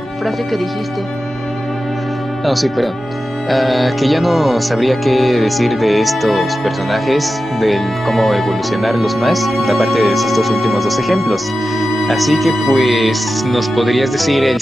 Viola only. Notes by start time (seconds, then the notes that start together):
0.08 D4
1.05 D4
2.98 D4
4.87 D4
5.81 E4
6.75 E4
7.70 E4
8.64 C#4
11.44 D#4
13.26 D#4
14.18 E4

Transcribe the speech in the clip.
frase que dijiste. No, sí, perdón. Ah, que ya no sabría qué decir de estos personajes, del cómo evolucionarlos más, aparte de esos dos últimos dos ejemplos. Así que pues nos podrías decir el